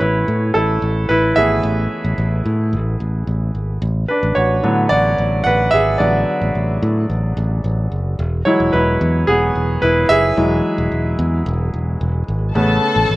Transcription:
0.00 0.23 A1 medium
0.00 1.36 E3 soft
0.00 1.37 A3 soft
0.00 1.38 B3 medium
0.00 0.02 E4 medium
0.00 0.52 E4 medium
0.00 0.56 B4 medium
0.00 3.84 C#5 medium
0.28 0.50 A2 loud
0.54 0.77 A1 medium
0.54 1.06 E4 medium
0.54 1.05 A4 medium
0.82 1.04 A1 medium
1.09 1.32 A1 medium
1.09 1.35 E4 medium
1.09 1.37 B4 medium
1.36 1.59 G#1 medium
1.36 3.51 E3 soft
1.36 3.51 A3 soft
1.36 3.51 B3 medium
1.36 2.42 G#4 medium
1.36 2.41 E5 medium
1.63 1.86 A1 medium
2.04 2.16 A1 medium
2.18 2.40 A1 medium
2.45 2.74 A2 medium
2.73 2.95 A1 medium
3.00 3.23 A1 medium
3.27 3.50 A1 medium
3.55 3.77 G#1 medium
3.82 4.04 A1 loud
4.08 4.35 D4 medium
4.08 4.37 B4 medium
4.23 4.34 A1 medium
4.35 4.59 A1 medium
4.35 4.88 F#4 medium
4.35 4.92 C#5 medium
4.63 4.86 A2 medium
4.63 5.00 D3 medium
4.63 5.00 F#3 soft
4.63 5.01 B3 medium
4.89 5.13 A1 medium
4.89 5.42 F#4 medium
4.89 5.46 D5 medium
5.18 5.41 A1 medium
5.44 5.68 A1 medium
5.44 5.72 B4 medium
5.44 5.70 F#5 loud
5.71 5.95 G#1 medium
5.71 5.99 G#4 medium
5.71 5.97 E5 loud
5.98 6.23 A1 medium
5.98 6.24 D3 soft
5.98 6.25 F#3 soft
5.98 6.78 B3 soft
5.98 7.06 F#4 medium
5.98 7.04 D5 medium
6.41 6.53 A1 medium
6.55 6.77 A1 medium
6.82 7.05 A2 loud
7.10 7.32 A1 medium
7.37 7.59 A1 medium
7.64 7.86 A1 medium
7.92 8.14 F#1 medium
8.19 8.41 E1 medium
8.45 10.35 E3 medium
8.45 10.36 F#3 medium
8.45 10.36 G#3 medium
8.45 8.53 E4 medium
8.45 8.51 C#5 medium
8.60 8.71 E1 medium
8.73 8.96 E1 medium
8.73 9.25 E4 medium
8.73 9.29 B4 medium
9.01 9.23 E2 medium
9.27 9.50 E1 medium
9.27 9.79 B3 medium
9.27 9.78 G#4 loud
9.55 9.78 E1 medium
9.82 10.05 E1 medium
9.82 10.08 E4 medium
9.82 10.10 B4 medium
10.09 10.32 F#1 medium
10.09 11.15 G#4 medium
10.09 11.14 E5 loud
10.37 10.60 E1 loud
10.37 11.15 E3 medium
10.37 11.15 F#3 soft
10.37 11.15 G#3 medium
10.78 10.89 E1 medium
10.92 11.14 E1 medium
11.19 11.41 E2 loud
11.46 11.68 E1 loud
11.74 11.96 E1 medium
12.01 12.23 E1 medium
12.28 12.51 G#1 medium
12.55 12.78 A1 loud
12.55 13.16 C#3 medium
12.55 13.16 A3 soft
12.55 13.16 B3 medium
12.55 13.16 A4 medium
12.55 13.16 A5 medium
12.96 13.07 A1 medium
13.09 13.16 A1 medium

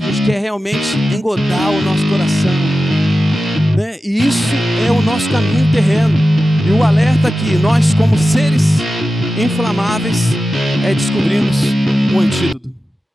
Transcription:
0.09 0.25 C#3 medium
0.09 0.25 G#3 medium
0.73 0.93 D#3 medium
0.73 0.94 A#3 loud
0.73 0.94 D#4 loud
0.94 1.11 C#3 medium
0.94 1.11 G#3 medium
1.37 1.58 C#3 medium
1.37 1.58 G#3 medium
1.37 1.59 C#4 loud
1.58 1.79 D#3 medium
1.58 1.80 A#3 loud
1.58 1.80 D#4 loud
1.81 2.45 G#2 medium
1.81 2.45 D#3 loud
1.81 2.46 G#3 loud
2.47 2.89 F#2 medium
2.47 2.89 C#3 loud
2.47 2.89 F#3 loud
2.89 3.32 G#2 loud
2.89 3.33 D#3 loud
2.89 3.33 G#3 loud
3.33 3.54 A#2 medium
3.33 3.54 F3 medium
3.33 3.54 A#3 medium
3.55 3.72 G#2 medium
3.55 3.72 D#3 medium
4.20 4.41 A#2 medium
4.20 4.41 F3 medium
4.20 4.41 A#3 loud
4.42 4.84 A#2 medium
4.42 4.85 F3 loud
4.42 4.85 A#3 loud
4.86 5.06 G#2 medium
4.86 5.07 D#3 medium
4.86 5.07 G#3 loud
5.08 5.28 F#3 medium
5.08 5.29 C#4 medium
5.08 5.29 F#4 medium
5.29 5.49 G#2 medium
5.29 5.49 D#3 medium
5.29 5.50 G#3 medium
5.52 5.71 G#2 medium
5.52 5.71 D#3 medium
5.74 5.92 G#2 medium
5.74 5.93 D#3 medium
5.94 6.13 G#2 medium
5.94 6.14 D#3 medium
6.16 6.35 G#2 medium
6.16 6.36 D#3 medium
6.38 6.57 G#2 medium
6.38 6.57 D#3 medium
6.59 6.78 G#2 medium
6.59 6.79 D#3 medium
6.81 7.00 G#2 medium
6.81 7.01 D#3 medium
7.03 7.23 G#2 medium
7.03 7.23 D#3 medium
7.25 7.45 G#2 medium
7.25 7.45 D#3 medium
7.46 7.66 G#2 medium
7.46 7.66 D#3 medium
7.68 7.88 G#2 medium
7.68 7.88 D#3 medium
7.90 8.10 G#2 medium
7.90 8.10 D#3 medium
8.13 8.32 G#2 medium
8.13 8.32 D#3 medium
8.35 8.54 G#2 medium
8.35 8.54 D#3 medium
8.56 8.75 G#2 medium
8.56 8.76 D#3 medium
8.78 8.98 A#2 medium
8.78 8.98 F3 medium
8.78 8.99 A#3 medium
9.01 9.20 A#2 soft
9.01 9.20 F3 medium
9.22 9.41 A#2 medium
9.22 9.42 F3 medium
9.44 9.64 A#2 soft
9.44 9.64 F3 medium
9.66 9.85 A#2 medium
9.66 9.86 F3 medium
9.88 10.08 A#2 medium
9.88 10.08 F3 medium
10.10 10.29 A#2 medium
10.10 10.30 F3 medium
10.31 10.51 A#2 medium
10.31 10.51 F3 medium
10.53 10.74 C#3 medium
10.53 10.74 G#3 medium
10.53 10.74 C#4 medium
10.75 10.95 C#3 medium
10.75 10.95 G#3 medium
10.97 11.17 C#3 medium
10.97 11.17 G#3 medium
11.19 11.39 C#3 medium
11.19 11.39 G#3 medium
11.41 11.61 C#3 medium
11.41 11.61 G#3 medium
11.63 11.83 C#3 medium
11.63 11.83 G#3 medium
11.86 12.05 C#3 medium
11.86 12.06 G#3 medium
12.08 12.27 C#3 medium
12.08 12.28 G#3 medium
12.29 12.50 F#2 medium
12.29 12.50 C#3 medium
12.29 12.51 F#3 medium

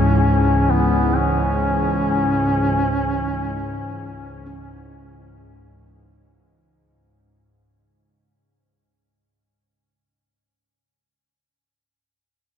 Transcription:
0.00 2.12 C#2 medium
0.00 6.90 C#2 medium
0.00 6.90 G#2 medium
0.00 6.81 E3 medium
0.00 6.81 G#3 medium
0.00 0.73 C#4 medium
0.00 6.82 E4 medium
0.00 6.81 G#4 medium
0.71 1.19 B3 medium
1.18 5.87 C#4 medium
4.46 10.09 C#4 medium

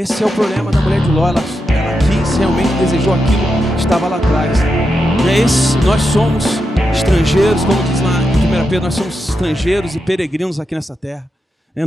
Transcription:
0.10 snare medium
0.25 snare medium
0.41 snare medium
0.56 mid tom loud
0.73 1.03 D1 loud
0.73 1.04 D2 medium
0.73 10.82 A3 medium
0.73 10.82 D4 medium
0.73 10.82 F4 medium
0.73 10.82 A4 medium
0.73 kick loud
0.73 closed hi-hat medium
1.05 1.35 D1 medium
1.05 1.31 D2 medium
1.36 snare loud
1.36 closed hi-hat medium
1.69 1.99 A1 loud
1.69 2.00 A2 loud
1.69 kick loud
2.00 2.30 D1 medium
2.00 2.32 D2 loud
2.00 kick loud
2.00 closed hi-hat medium
2.33 2.62 E1 medium
2.33 2.64 E2 loud
2.64 3.25 C2 medium
2.64 3.27 C3 medium
2.64 snare loud
2.64 closed hi-hat medium
3.28 3.58 D1 medium
3.28 3.59 D2 loud
3.28 kick loud
3.28 closed hi-hat medium
3.60 3.90 D1 medium
3.60 3.85 D2 medium
3.60 snare soft
3.92 snare loud
3.92 closed hi-hat medium
4.23 4.53 A1 medium
4.23 4.54 A2 loud
4.23 kick medium
4.54 4.85 D1 medium
4.54 4.85 D2 loud
4.54 kick medium
4.54 closed hi-hat medium
4.87 5.17 E1 medium
4.87 5.19 E2 loud
5.19 5.78 C2 loud
5.19 5.81 C3 loud
5.19 snare loud
5.19 closed hi-hat medium
5.82 6.11 D1 medium
5.82 6.12 D2 loud
5.82 kick loud
5.82 closed hi-hat medium
6.14 6.43 D1 medium
6.14 6.39 D2 medium
6.45 snare loud
6.45 closed hi-hat medium
6.76 7.06 A1 loud
6.76 7.08 A2 loud
6.76 kick loud
7.08 7.37 D1 medium
7.08 7.39 D2 loud
7.08 kick loud
7.08 closed hi-hat medium
7.40 7.70 E1 medium
7.40 7.72 E2 loud
7.71 8.31 C2 medium
7.71 8.34 C3 loud
7.71 snare loud
7.71 closed hi-hat medium
8.34 8.64 D1 medium
8.34 8.65 D2 loud
8.34 kick loud
8.34 closed hi-hat medium
8.66 8.95 D1 medium
8.66 8.91 D2 medium
8.97 snare loud
8.97 closed hi-hat medium
9.29 9.58 A1 medium
9.29 9.59 A2 loud
9.29 kick loud
9.60 9.90 D1 medium
9.60 9.91 D2 loud
9.60 kick loud
9.60 closed hi-hat medium
9.91 10.21 E1 medium
9.91 10.22 E2 medium
10.23 10.83 A#1 loud
10.23 10.85 A#2 medium
10.23 snare medium
10.39 high tom medium
10.55 mid tom medium
10.71 floor tom medium

